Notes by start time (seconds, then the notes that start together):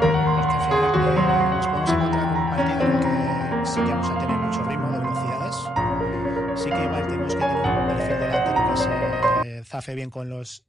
0.02 D#2 A#4
0.14 F#5
0.27 C6
0.38 F#5
0.49 C6
0.60 F#5
0.71 G#4 C6
0.83 F#5
0.94 D#2 F#4
1.06 C5
1.16 F#3 C6
1.29 F#5
1.41 C6
1.52 F#5
1.65 C6
1.77 F#5
1.87 E2 E4
2.00 G5
2.13 A#5
2.24 G5
2.35 A#5
2.47 G5
2.58 C#4 A#5
2.71 G5
2.80 E3 C4
2.93 G5
3.05 A#5
3.16 G5
3.28 A#5
3.41 G5
3.51 A#3 A#5
3.66 G5
3.77 F2 A#3
3.91 F5
4.03 C6
4.16 F5
4.28 A3 C6
4.42 F5
4.54 C6
4.67 F5
4.79 C3
4.92 F5
5.04 C6
5.16 F5
5.28 C6
5.40 F5
5.53 C6
5.65 F5
5.76 A#1 A#5
5.90 C#4
6.00 A#4
6.13 F4
6.25 C#4
6.36 A#4
6.48 C#5
6.61 A#4
6.71 F2 F5
6.84 C#4
6.96 A#4
7.07 F4
7.19 C#4
7.29 A#4
7.41 C#5 G#5
7.55 A#4
7.64 A#1 F#5
7.76 C4
7.88 C5
8.00 D#5
8.10 C5
8.22 D#5
8.33 C5 F#5
8.46 D#4
8.56 A#1 A#5
8.69 C4
8.80 C5
8.91 D#5
9.02 C5
9.13 D#5
9.23 C5 C6
9.36 D#4